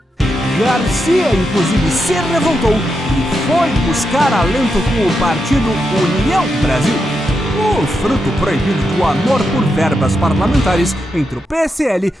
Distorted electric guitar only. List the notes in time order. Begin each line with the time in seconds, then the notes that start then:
0.20 C3 G3 C4
0.42 C3 G3 C4
0.65 C3 G3 C4
0.87 C3 G3 C4
1.09 C3 G3 C4
1.31 C3 G3 C4
1.54 C3 G3 C4
1.75 F2 C3 F3
1.97 F2 C3 F3
2.19 F2 C3 F3
2.43 F2 C3 F3
2.64 F2 C3 F3
2.85 F2 C3 F3
3.07 F2 C3 F3
3.30 F2 C3 F3
3.53 F2 C3 F3
3.74 A#2 F3 A#3
3.97 A#2 F3 A#3
4.19 A#2 F3 A#3
4.41 A#2 F3 A#3
4.63 A#2 F3 A#3
4.85 A#2 F3 A#3
5.07 A#2 F3 A#3
5.29 A#2 F3 A#3
5.51 D3 A3 D4
5.74 D3 A3 D4
5.96 D3 A3 D4
6.18 D3 A3 D4
6.39 D3 A3 D4
6.61 D3 A3 D4
6.83 D3 A3 D4
7.04 D3 A3 D4
7.26 G2 D3
7.30 G3
10.54 G2 D3 G3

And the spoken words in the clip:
Garcia, inclusive, se revoltou e foi buscar alento com o partido União Brasil o fruto proibido do amor por verbas parlamentares entre o PSL